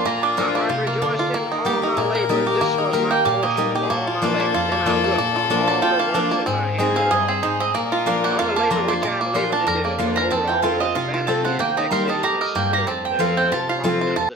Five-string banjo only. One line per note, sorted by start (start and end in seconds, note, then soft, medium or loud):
0.00 0.19 D4 medium
0.00 0.35 F4 medium
0.00 0.37 A#4 medium
0.06 0.55 A#3 medium
0.23 0.67 D4 medium
0.38 1.78 A#4 medium
0.55 0.87 A#3 medium
0.70 1.16 F4 medium
0.87 1.34 A#3 medium
1.02 1.34 D4 medium
1.19 1.34 F4 medium
1.34 1.98 A#3 medium
1.52 1.82 D#4 medium
1.66 2.12 G4 medium
1.83 2.27 D#4 medium
1.98 2.61 A#3 medium
2.15 2.93 A#4 medium
2.30 2.76 D#4 medium
2.47 2.91 G4 medium
2.61 3.10 A#3 medium
2.78 3.22 D#4 medium
2.93 4.33 A#4 medium
3.11 3.43 A#3 medium
3.25 3.71 G4 medium
3.43 3.90 A#3 medium
3.58 3.90 D#4 medium
3.75 3.90 G4 medium
3.90 4.40 A#3 medium
4.07 4.51 F4 medium
4.22 4.68 D4 medium
4.40 4.71 A#3 medium
4.54 5.00 F4 medium
4.72 5.03 A#3 medium
4.86 5.32 D4 medium
5.04 5.17 A#3 medium
5.18 5.64 A#3 medium
5.36 5.80 F4 medium
5.51 5.96 D4 medium
5.68 5.98 A#3 medium
5.82 6.28 F4 medium
6.00 6.30 A#3 medium
6.15 6.47 D4 medium
6.31 6.46 A#3 medium
6.46 6.92 C4 medium
6.78 7.24 D#4 medium
6.96 7.27 C4 medium
7.11 7.57 G#4 medium
7.28 7.59 C4 medium
7.43 7.75 D#4 medium
7.60 7.74 C4 medium
7.75 8.21 A#3 medium
7.92 8.36 F4 medium
8.07 8.53 D4 medium
8.24 8.55 A#3 medium
8.39 8.85 F4 medium
8.56 8.87 A#3 medium
8.71 9.03 D4 medium
8.88 9.03 A#3 medium
9.03 9.99 F4 medium
9.21 9.65 A#3 medium
9.35 9.66 A#4 medium
9.53 9.97 D4 medium
9.67 10.13 A#4 medium
9.85 10.29 A#3 medium
10.00 10.32 F4 medium
10.17 10.32 A#4 medium
10.32 10.78 C4 medium
10.49 10.62 F4 medium
10.63 10.80 F4 medium
10.81 10.95 F4 medium
10.96 11.13 F4 medium
11.14 11.44 F4 medium
11.28 11.60 C4 medium
11.45 11.60 F4 medium
11.60 12.06 A#3 medium
11.78 12.08 D#4 medium
11.92 12.38 A#4 medium
12.09 12.53 D#4 medium
12.24 12.70 G4 medium
12.41 12.85 A#4 medium
12.56 12.87 A#3 medium
12.73 12.88 G4 medium
12.87 13.37 C4 medium
13.20 13.52 F4 medium
13.37 13.81 C4 medium
13.52 13.69 F4 medium
13.69 13.84 F4 medium
13.84 14.01 F4 medium
14.01 14.16 F4 medium
14.16 14.29 F4 medium